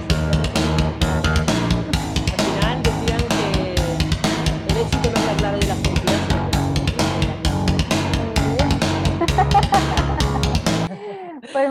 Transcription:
0.10 0.41 D#2 medium
0.10 kick loud
0.10 open hi-hat soft
0.33 kick medium
0.44 kick medium
0.55 0.87 D#2 medium
0.55 snare loud
0.55 open hi-hat medium
0.79 kick medium
1.01 1.17 D#2 medium
1.01 kick loud
1.01 open hi-hat medium
1.24 1.40 D#2 medium
1.24 kick medium
1.36 kick medium
1.48 1.79 A#1 medium
1.48 snare loud
1.48 open hi-hat soft
1.71 kick medium
1.93 2.25 G#1 medium
1.93 kick loud
1.93 open hi-hat medium
2.16 kick medium
2.28 kick medium
2.39 2.56 G#1 medium
2.39 snare loud
2.39 open hi-hat medium
2.62 2.78 G#1 medium
2.62 kick medium
2.84 3.16 G#1 medium
2.84 kick loud
2.84 open hi-hat soft
3.08 kick medium
3.19 kick medium
3.30 3.63 G#1 medium
3.30 snare loud
3.30 open hi-hat soft
3.54 kick medium
3.77 4.09 G#1 medium
3.77 kick loud
3.77 open hi-hat medium
4.00 kick medium
4.12 kick medium
4.24 4.55 G#1 medium
4.24 snare loud
4.24 open hi-hat medium
4.46 kick medium
4.69 4.85 G#1 medium
4.69 kick loud
4.69 open hi-hat medium
4.92 5.08 G#1 medium
4.92 kick medium
5.04 kick medium
5.15 5.62 G#1 medium
5.15 snare loud
5.15 open hi-hat soft
5.39 kick medium
5.62 5.93 F#1 medium
5.62 kick loud
5.62 open hi-hat medium
5.85 kick medium
5.96 kick medium
6.07 6.23 F#1 medium
6.07 snare loud
6.07 open hi-hat medium
6.30 6.46 F#1 medium
6.30 kick medium
6.53 6.84 F#1 medium
6.53 kick loud
6.53 open hi-hat medium
6.76 kick medium
6.87 kick medium
6.99 7.30 F#1 medium
6.99 snare loud
6.99 open hi-hat medium
7.22 kick medium
7.45 7.76 F#1 medium
7.45 kick loud
7.45 open hi-hat medium
7.68 kick medium
7.79 kick medium
7.91 8.22 F#1 medium
7.91 snare loud
7.91 open hi-hat medium
8.14 kick medium
8.36 8.52 F#1 medium
8.36 kick loud
8.36 open hi-hat medium
8.59 8.75 F#1 medium
8.59 kick medium
8.71 kick medium
8.82 9.14 F#1 medium
8.82 snare medium
8.82 open hi-hat soft
9.05 kick medium
9.28 9.60 C#2 medium
9.28 kick loud
9.28 open hi-hat medium
9.51 kick medium
9.63 kick medium
9.74 9.90 C#2 medium
9.74 snare loud
9.74 open hi-hat medium
9.97 10.13 C#2 medium
9.97 kick medium
10.20 10.52 C#2 loud
10.20 kick loud
10.20 open hi-hat medium
10.43 kick medium
10.55 kick medium
10.66 10.87 A1 medium
10.66 snare loud
10.66 open hi-hat medium

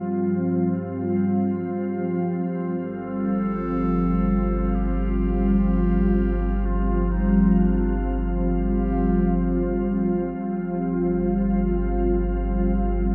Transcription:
0.00 2.87 G2 medium
0.00 13.14 F3 medium
0.00 13.14 G3 medium
0.00 13.14 C4 medium
0.00 13.14 F4 medium
2.86 10.33 G1 medium
2.86 4.76 A4 loud
4.75 6.67 G4 loud
6.66 7.13 F4 medium
7.12 7.60 D#4 medium
7.59 8.24 D4 medium
8.52 9.87 G4 medium
10.38 13.14 G1 medium

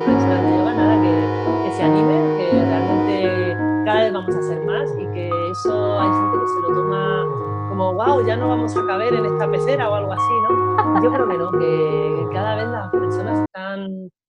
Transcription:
0.00 3.18 G#3 medium
0.00 3.18 F#4 medium
0.00 3.19 A#4 medium
0.00 3.19 B4 medium
0.07 0.64 G#2 medium
0.07 0.28 C#4 medium
0.42 0.63 D#4 medium
0.76 1.62 G#2 loud
0.76 1.18 D#4 medium
1.46 1.67 E4 medium
1.80 2.38 D#3 medium
1.80 2.23 D#4 medium
2.51 3.10 G#2 medium
2.51 2.73 C#4 medium
2.87 3.09 D#4 medium
3.23 4.09 G#2 medium
3.23 3.44 F#4 medium
3.23 4.44 G#6 soft
3.58 3.79 D#4 medium
3.93 4.14 F#4 medium
4.27 4.97 D#3 medium
4.27 4.48 F#4 medium
4.62 5.03 G#4 medium
4.96 5.53 G#2 medium
5.31 6.50 D#6 medium
5.64 6.50 G#2 medium
5.64 5.86 F#4 medium
5.99 6.20 D#4 medium
5.99 7.18 C#6 soft
6.34 6.55 F#4 medium
6.68 7.39 D#3 medium
6.68 6.89 F#4 medium
7.03 7.44 G#4 medium
7.38 7.94 G#2 medium
8.06 8.91 G#2 medium
8.06 8.27 F#4 medium
8.41 8.62 D#4 medium
8.76 8.96 F#4 medium
8.76 9.96 D#6 medium
9.10 9.81 D#3 medium
9.10 9.31 F#4 medium
9.45 9.87 G#4 medium
9.80 10.37 G#2 medium
10.17 11.35 C#6 soft
10.49 11.35 G#2 medium
10.49 10.70 F#4 medium
10.84 11.05 D#4 medium
11.19 11.39 F#4 medium
11.19 12.40 D#6 soft
11.53 12.24 D#3 medium
11.53 11.74 F#4 medium
11.88 12.30 G#4 medium
12.23 12.81 G#2 medium
12.59 13.25 F#6 soft
12.93 13.46 G#2 medium
12.93 13.14 F#4 medium
13.28 13.46 D#4 medium

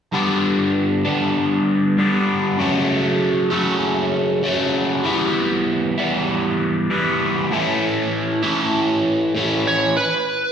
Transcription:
0.12 1.04 G2 soft
0.12 1.04 D3 soft
0.12 1.04 G3 soft
0.12 1.05 B3 medium
0.12 1.04 D4 medium
1.05 1.96 G2 soft
1.05 1.97 D3 soft
1.05 1.97 G3 soft
1.05 1.96 B3 soft
1.05 1.96 D4 soft
1.97 2.57 G2 soft
1.97 2.58 D3 soft
1.97 2.58 G3 soft
1.97 2.59 B3 soft
1.97 2.59 D4 soft
2.58 3.49 F#2 medium
2.58 3.50 C#3 soft
2.58 3.50 F#3 medium
2.58 3.50 A3 medium
2.58 3.49 C#4 medium
3.50 4.42 F#2 soft
3.50 4.42 C#3 soft
3.50 4.43 F#3 soft
3.50 4.42 A3 soft
3.50 4.42 C#4 soft
4.43 5.03 F#2 soft
4.43 5.03 C#3 soft
4.43 5.04 F#3 soft
4.43 5.04 A3 soft
4.43 5.05 C#4 soft
5.04 6.00 E3 soft
5.04 5.96 G3 medium
5.04 5.99 B3 medium
5.04 5.97 E4 medium
5.98 6.89 E3 soft
5.98 6.89 G3 soft
5.98 6.91 B3 soft
5.98 6.88 E4 soft
6.90 7.50 E3 soft
6.90 7.50 G3 soft
6.90 7.53 B3 soft
6.90 7.51 E4 medium
7.51 8.42 A2 medium
7.51 8.42 E3 medium
7.51 8.42 A3 medium
7.51 8.43 C#4 medium
7.51 8.42 E4 medium
8.43 9.33 A2 soft
8.43 9.35 E3 soft
8.43 9.34 A3 soft
8.43 9.34 C#4 soft
8.43 9.33 E4 medium
9.35 9.95 A2 soft
9.35 9.95 E3 soft
9.35 9.96 A3 soft
9.35 9.96 C#4 soft
9.35 9.96 E4 soft
9.67 9.95 C#5 soft
9.97 10.52 B4 medium

